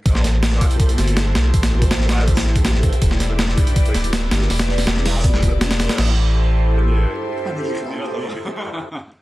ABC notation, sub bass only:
X:1
M:4/4
L:1/8
Q:1/4=162
K:Am
V:1 name="Sub bass" clef=bass
A,,,3 z2 G,,,2 B,,, | A,,,2 A,,,4- A,,, z | E,,,3 z2 D,,,2 G,,, | E,,,2 E,,,4- E,,, z |
A,,,6 z2 | z8 |]